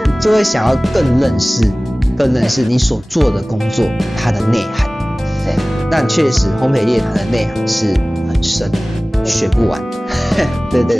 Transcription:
0.00 0.04 G3 medium
0.00 1.19 G3 medium
0.00 0.05 A3 medium
0.00 0.05 B3 medium
0.00 0.06 D4 medium
0.00 2.03 E4 loud
0.00 0.07 F#4 medium
0.05 0.21 E1 medium
0.05 1.19 A3 medium
0.05 1.19 B3 medium
0.05 1.20 D4 medium
0.05 1.20 F#4 medium
0.05 kick loud
0.05 closed hi-hat medium
0.27 closed hi-hat soft
0.44 closed hi-hat medium
0.66 1.16 E1 medium
0.66 snare soft
0.66 closed hi-hat medium
0.84 snare loud
0.84 closed hi-hat medium
1.06 closed hi-hat medium
1.22 1.39 E2 loud
1.22 2.79 G3 medium
1.22 2.79 A3 medium
1.22 2.80 B3 medium
1.22 2.80 D4 medium
1.22 2.80 F#4 loud
1.22 closed hi-hat medium
1.45 closed hi-hat medium
1.63 2.15 B1 loud
1.63 kick loud
1.63 closed hi-hat medium
1.85 closed hi-hat soft
2.02 kick medium
2.02 closed hi-hat medium
2.24 2.37 D2 medium
2.24 closed hi-hat soft
2.43 snare loud
2.43 closed hi-hat medium
2.63 closed hi-hat medium
2.81 2.97 A1 loud
2.81 kick medium
2.81 closed hi-hat loud
3.03 closed hi-hat soft
3.20 3.37 A1 loud
3.20 4.34 C3 medium
3.20 4.35 G3 medium
3.20 4.35 A3 medium
3.20 3.37 D4 loud
3.20 4.36 E4 loud
3.20 4.36 B4 medium
3.20 kick loud
3.20 closed hi-hat medium
3.43 closed hi-hat medium
3.60 4.41 C4 loud
3.60 closed hi-hat medium
3.82 4.32 A1 medium
3.82 closed hi-hat medium
4.00 snare loud
4.00 closed hi-hat medium
4.21 closed hi-hat medium
4.38 4.55 A2 medium
4.38 5.53 C3 medium
4.38 5.53 G3 medium
4.38 5.54 A3 medium
4.38 4.78 E4 loud
4.38 5.54 E4 medium
4.38 5.54 B4 medium
4.38 closed hi-hat loud
4.61 closed hi-hat medium
4.79 5.16 D4 loud
4.79 muted fingered electric bass stroke soft
4.79 kick loud
4.79 closed hi-hat medium
5.00 5.13 A1 medium
5.00 closed hi-hat medium
5.18 5.89 G1 medium
5.18 5.55 C4 medium
5.18 closed hi-hat loud
5.39 closed hi-hat soft
5.57 6.32 C3 medium
5.57 6.32 G3 medium
5.57 6.32 A3 medium
5.57 6.38 B3 loud
5.57 6.33 B3 medium
5.57 6.33 E4 medium
5.57 snare loud
5.57 closed hi-hat medium
5.79 closed hi-hat medium
5.97 6.27 A2 medium
5.97 closed hi-hat medium
6.19 closed hi-hat soft
6.35 6.53 A1 loud
6.35 7.50 C3 medium
6.35 7.51 G3 medium
6.35 7.17 A3 medium
6.35 7.51 A3 medium
6.35 7.52 E4 medium
6.35 7.51 B4 medium
6.35 kick loud
6.35 closed hi-hat medium
6.58 closed hi-hat soft
6.76 closed hi-hat loud
6.97 7.47 A1 medium
6.97 snare soft
6.97 closed hi-hat medium
7.16 8.74 C4 loud
7.16 snare loud
7.16 closed hi-hat medium
7.37 closed hi-hat medium
7.54 7.71 A2 medium
7.54 9.48 C3 medium
7.54 9.48 G3 medium
7.54 9.48 A3 medium
7.54 9.49 E4 loud
7.54 9.49 B4 medium
7.54 closed hi-hat loud
7.77 closed hi-hat medium
7.94 8.47 E2 loud
7.94 kick loud
7.94 closed hi-hat medium
8.16 closed hi-hat medium
8.35 kick loud
8.35 closed hi-hat medium
8.56 9.05 A1 medium
8.56 closed hi-hat medium
8.73 snare loud
8.73 closed hi-hat medium
8.95 closed hi-hat medium
9.13 9.29 A2 medium
9.13 9.55 A3 medium
9.13 kick medium
9.13 closed hi-hat loud
9.34 9.48 A2 medium
9.34 closed hi-hat medium
9.51 9.68 E1 loud
9.51 10.66 G3 medium
9.51 10.66 A3 medium
9.51 10.67 B3 medium
9.51 10.34 B3 loud
9.51 10.67 D4 medium
9.51 10.67 F#4 loud
9.51 kick loud
9.51 closed hi-hat medium
9.74 closed hi-hat medium
9.92 closed hi-hat loud
10.14 10.63 E1 medium
10.14 closed hi-hat medium
10.32 10.92 D4 loud
10.32 snare loud
10.32 closed hi-hat medium
10.54 closed hi-hat medium
10.70 10.87 E2 medium
10.70 10.92 G3 medium
10.70 10.92 A3 medium
10.70 10.92 B3 medium
10.70 10.92 D4 medium
10.70 10.92 F#5 medium
10.70 closed hi-hat loud

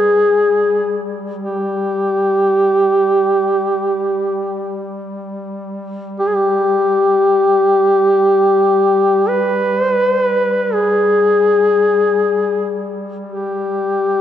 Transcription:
0.00 14.21 G3 soft
0.00 1.09 G#4 medium
1.43 4.93 G4 medium
6.19 6.28 G4 medium
6.27 6.37 G#4 medium
6.36 9.30 G4 medium
9.28 10.75 B4 medium
10.73 12.91 G#4 medium
13.25 14.21 G4 medium

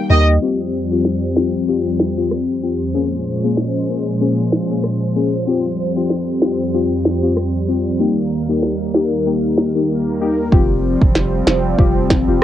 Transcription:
0.00 0.39 D#3 medium
0.00 0.38 G3 medium
0.00 0.39 A#3 medium
0.10 0.38 D#2 medium
0.10 0.39 A#3 medium
0.10 0.40 D#4 medium
0.10 0.40 G4 medium
0.10 0.22 D#5 medium
0.41 2.92 F2 medium
0.41 2.92 F3 medium
0.41 2.92 G3 medium
0.41 2.92 C4 medium
0.41 0.59 C4 medium
0.41 0.59 F4 medium
0.41 0.59 G4 loud
0.41 7.95 C5 medium
0.91 1.04 C4 medium
0.91 1.04 F4 medium
0.91 1.05 G4 medium
1.05 snare medium
1.36 1.53 C4 medium
1.36 1.54 F4 medium
1.36 1.54 G4 medium
1.36 snare loud
1.68 2.13 C4 medium
1.68 2.13 F4 medium
1.68 2.13 G4 loud
2.00 snare loud
2.17 2.30 C4 medium
2.17 2.31 F4 medium
2.17 2.31 G4 medium
2.31 cross-stick medium
2.63 2.80 C4 medium
2.63 2.80 F4 medium
2.63 2.80 G4 medium
2.94 5.44 A#2 medium
2.94 7.96 F3 medium
2.94 5.44 G#3 medium
2.94 3.11 A#3 medium
2.94 5.44 C#4 medium
2.94 3.11 C#4 medium
2.94 3.11 G#4 loud
3.44 3.57 A#3 medium
3.44 3.57 C#4 medium
3.44 3.57 G#4 medium
3.57 snare medium
3.89 4.06 A#3 medium
3.89 4.06 C#4 medium
3.89 4.06 G#4 medium
4.21 4.66 A#3 medium
4.21 4.66 C#4 medium
4.21 4.66 G#4 loud
4.52 snare loud
4.70 4.83 A#3 medium
4.70 4.83 C#4 medium
4.70 4.84 G#4 medium
4.84 cross-stick medium
5.16 5.32 A#3 medium
5.16 5.33 C#4 medium
5.16 5.33 G#4 medium
5.47 7.97 F2 medium
5.47 10.48 G3 medium
5.47 5.64 C4 medium
5.47 7.97 C4 medium
5.47 5.64 F4 medium
5.47 5.64 G4 loud
5.96 6.09 C4 medium
5.96 6.10 F4 medium
5.96 6.10 G4 medium
6.10 snare medium
6.41 6.59 C4 medium
6.41 6.59 F4 medium
6.41 6.59 G4 medium
6.41 snare loud
6.73 7.18 C4 loud
6.73 7.18 F4 medium
6.73 7.19 G4 loud
7.05 snare loud
7.22 7.36 C4 medium
7.22 7.36 F4 medium
7.22 7.36 G4 medium
7.37 cross-stick loud
7.68 7.85 C4 medium
7.68 7.85 F4 medium
7.68 7.85 G4 medium
7.99 10.50 D#2 medium
7.99 10.49 D#3 medium
7.99 8.16 A#3 medium
7.99 10.49 A#3 medium
7.99 8.16 D#4 medium
7.99 8.17 G4 loud
7.99 10.49 A#4 medium
8.48 8.62 A#3 medium
8.48 8.62 D#4 medium
8.48 8.62 G4 medium
8.63 snare medium
8.94 9.11 A#3 medium
8.94 9.11 D#4 medium
8.94 9.12 G4 medium
8.94 snare loud
9.26 9.71 A#3 medium
9.26 9.71 D#4 medium
9.26 9.71 G4 loud
9.58 snare loud
9.75 9.88 A#3 medium
9.75 9.89 D#4 medium
9.75 9.89 G4 medium
10.21 10.38 A#3 medium
10.21 10.38 D#4 medium
10.21 10.38 G4 medium
10.52 10.96 F1 loud
10.52 12.44 F3 medium
10.52 12.44 G3 medium
10.52 12.44 C4 medium
10.52 11.11 C4 medium
10.52 11.11 F4 medium
10.52 11.11 G4 loud
10.52 kick loud
11.02 11.42 F1 medium
11.02 kick medium
11.15 snare medium
11.47 11.75 F1 loud
11.47 snare loud
11.78 12.22 F1 loud
11.78 11.95 C4 medium
11.78 11.96 F4 medium
11.78 11.96 G4 loud
11.78 kick medium
12.10 kick medium
12.10 snare loud
12.28 12.40 F1 medium
12.28 12.41 C4 medium
12.28 12.41 F4 medium
12.28 12.41 G4 medium

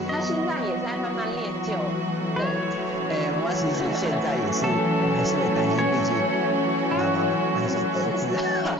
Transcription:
0.00 0.10 F#2 medium
0.00 0.11 D#3 medium
0.00 8.79 F#3 medium
0.00 0.11 G#3 medium
0.00 2.23 B3 medium
0.00 8.79 F#4 medium
0.09 8.79 E3 medium
0.09 2.43 D#5 medium
1.80 8.79 A3 medium
2.36 4.02 C#5 medium
2.92 8.79 C#4 medium
4.64 5.80 A4 medium
5.79 6.94 C#5 medium
6.91 8.00 F#4 medium

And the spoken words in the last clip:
她现在也在慢慢练就，对。哎，妈妈其实现在也是还是会担心，毕竟妈妈嘛，关心儿子 啊。